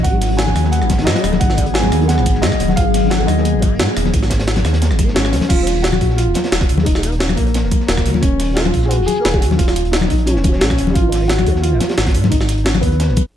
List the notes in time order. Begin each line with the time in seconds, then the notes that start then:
0.03 G#1 F#3 B3 G#4 F#5, kick, closed hi-hat
0.21 snare, closed hi-hat, open hi-hat
0.30 G#1
0.37 G#5, snare, closed hi-hat
0.47 snare, high conga
0.56 D#2, cross-stick, closed hi-hat, open hi-hat
0.64 snare
0.71 F#5, closed hi-hat
0.82 G#1, cross-stick
0.89 kick, snare, closed hi-hat, high conga
0.98 snare, closed hi-hat
1.05 G#2 D#5, snare, closed hi-hat
1.15 snare, closed hi-hat
1.24 D#1, cross-stick, closed hi-hat, open hi-hat
1.32 snare, high conga
1.39 G#1 F#5, kick, closed hi-hat
1.50 snare
1.57 kick, closed hi-hat
1.66 G#1, closed hi-hat
1.74 G#5, snare, closed hi-hat
1.83 snare, high conga
1.92 D#2, cross-stick, closed hi-hat, open hi-hat
2.01 closed hi-hat
2.08 F#5, snare, closed hi-hat
2.18 G#1, cross-stick, snare
2.26 kick, closed hi-hat, high conga
2.35 snare
2.42 G#2 D#5, snare, closed hi-hat
2.52 kick, cross-stick, snare
2.60 D#1, snare, closed hi-hat, open hi-hat
2.68 F#5, snare, high conga
2.76 G#1 F5, kick, closed hi-hat
2.94 snare, closed hi-hat, open hi-hat
3.03 G#1
3.10 F#5, snare, closed hi-hat
3.20 snare, high conga
3.27 D#2 D#5, cross-stick, closed hi-hat, open hi-hat
3.37 snare
3.45 closed hi-hat
3.54 G#1
3.62 kick, closed hi-hat, high conga
3.79 G#2, snare, closed hi-hat
3.96 D#1, cross-stick, closed hi-hat, open hi-hat
4.05 snare, high conga
4.14 G#1, kick, closed hi-hat
4.23 snare
4.30 kick, snare, closed hi-hat
4.39 G#1, snare, closed hi-hat
4.47 snare, closed hi-hat
4.56 snare, closed hi-hat, high conga
4.65 D#2, cross-stick, snare, closed hi-hat, open hi-hat
4.73 snare, closed hi-hat
4.82 snare, closed hi-hat
4.91 G#1, cross-stick, snare
4.99 kick, closed hi-hat, high conga
5.08 snare
5.14 G#1 C#4, snare, closed hi-hat
5.25 cross-stick, snare
5.32 D#2, snare, closed hi-hat, open hi-hat
5.41 snare, closed hi-hat, high conga
5.48 D#1 F4, kick, closed hi-hat, crash
5.66 snare, closed hi-hat, open hi-hat
5.76 D#1
5.82 F#4, snare, closed hi-hat
5.92 cross-stick, snare, high conga
6.01 A#1, kick, closed hi-hat, open hi-hat
6.10 snare
6.16 F4, closed hi-hat
6.27 D#1
6.34 snare, closed hi-hat, high conga
6.44 snare, closed hi-hat
6.51 D#1, snare, closed hi-hat
6.61 kick, snare, closed hi-hat
6.69 D#2, closed hi-hat, open hi-hat
6.78 snare, high conga
6.85 D#1 D#4, kick, closed hi-hat
6.95 cross-stick, snare
7.03 closed hi-hat
7.12 D#1, closed hi-hat
7.19 C#4, snare, closed hi-hat
7.29 cross-stick, snare, high conga
7.36 A#1 A#3, kick, closed hi-hat, open hi-hat
7.47 closed hi-hat
7.54 snare, closed hi-hat
7.63 D#1, snare
7.71 kick, closed hi-hat, high conga
7.80 snare
7.87 D#1 A#3, snare, closed hi-hat
7.97 kick, cross-stick, snare
8.05 D#2, snare, closed hi-hat, open hi-hat
8.14 snare, high conga
8.21 D#1 C#4, kick, closed hi-hat
8.40 snare, closed hi-hat, open hi-hat
8.49 D#1
8.55 F4, snare, closed hi-hat
8.65 cross-stick, snare, high conga
8.74 A#1, kick, closed hi-hat, open hi-hat
8.82 G#4, snare
8.89 F#4, closed hi-hat
9.00 D#1
9.06 G#4, closed hi-hat, high conga
9.25 D#1, snare, closed hi-hat
9.34 kick
9.40 D#2 F#4, closed hi-hat, open hi-hat
9.51 snare, high conga
9.57 D#1 F4, kick, closed hi-hat
9.68 cross-stick, snare
9.76 closed hi-hat
9.85 D#1, closed hi-hat
9.91 D#4, snare, closed hi-hat
10.01 cross-stick, snare, high conga
10.08 A#1 D#4, kick, closed hi-hat, open hi-hat
10.18 closed hi-hat
10.26 C#4, closed hi-hat
10.36 D#1, snare
10.44 kick, closed hi-hat, high conga
10.53 snare
10.60 A#1 C#4, snare, closed hi-hat
10.70 kick, cross-stick, snare
10.78 D#1, snare, closed hi-hat, open hi-hat
10.87 snare, high conga
10.94 G#1 F4, kick, closed hi-hat
11.12 snare, closed hi-hat, open hi-hat
11.21 G#1
11.28 F#4, snare, closed hi-hat
11.38 cross-stick, snare, high conga
11.46 D#2, kick, closed hi-hat, open hi-hat
11.56 snare
11.62 F4, closed hi-hat
11.72 G#1
11.80 snare, closed hi-hat, high conga
11.89 snare, closed hi-hat
11.97 G#1, snare, closed hi-hat
12.06 kick, snare, closed hi-hat
12.14 G#2, closed hi-hat, open hi-hat
12.23 snare, high conga
12.30 G#1 D#4, kick, closed hi-hat
12.41 cross-stick, snare
12.49 closed hi-hat
12.57 G#1, closed hi-hat
12.64 C#4, snare, closed hi-hat
12.74 cross-stick, snare, high conga
12.81 D#2 B3, kick, closed hi-hat, open hi-hat
12.92 closed hi-hat
13.00 snare, closed hi-hat
13.08 G#1, snare
13.16 kick, closed hi-hat, high conga